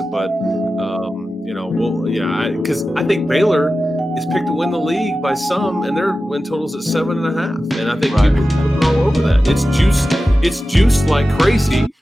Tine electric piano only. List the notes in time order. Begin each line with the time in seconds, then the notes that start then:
Already playing: F3 B3 C#4 D4 G#4
0.41 F#3 A3 C#4
0.46 E4 G4
0.54 G#4
1.70 E3 A3 B3
1.75 C#4 G#4
2.07 B3 E4
2.23 C#4 F#4
2.38 D#4 G#4
2.55 E4 A4
2.70 G#4 C#5
2.88 F#4 B4
3.00 E3 B3 C#4
3.04 D#4 G#4
4.28 E3 B3 C#4
4.33 F3 D4 G#4
5.57 F#3 G#3 C#4
5.62 A3 E4 G#4
6.86 E3 A3 B3
6.91 C#4 G#4
8.16 E3 B3 C#4
8.20 D#4 G#4
9.44 F3 B3 C#4
9.49 D4 G#4
10.72 F#3 G#3 C#4
10.77 A3 E4 G#4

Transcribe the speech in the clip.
But um, you know, well, yeah, because I, I, think Baylor is picked to win the league by some, and their win totals at seven and a half. And I think right. people are jumping all over that. It's juiced. It's juiced like crazy.